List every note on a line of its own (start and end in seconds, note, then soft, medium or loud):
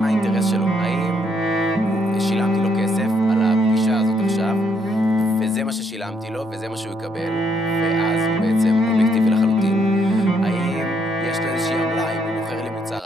0.00 5.79 A2 soft
0.08 0.68 G3 medium
0.66 1.25 F3 medium
1.24 1.77 E3 medium
1.75 1.84 A3 medium
1.82 3.01 G3 medium
3.00 4.20 A3 medium
4.19 4.77 G3 medium
4.79 5.63 A3 medium
5.96 13.00 A2 soft
7.17 8.40 E3 medium
8.38 9.59 A3 medium
9.58 10.12 G3 medium
10.10 10.19 A3 medium
10.18 10.28 G3 medium
10.26 10.37 F3 medium
10.36 10.48 G3 medium
10.46 10.75 F3 medium
10.76 13.00 E3 medium